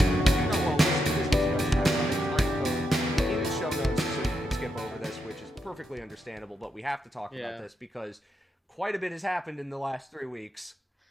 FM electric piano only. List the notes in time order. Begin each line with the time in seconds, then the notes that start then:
Already playing: D4 F#4 A4 C#5
1.32 D4 G4 B4 D5
3.17 E4 A4 B4 C#5
4.77 A4 F#5
4.91 G4 E5
5.04 E4 C#5
5.31 B4
5.43 C#4 A4
5.55 E4 G4 B4 D5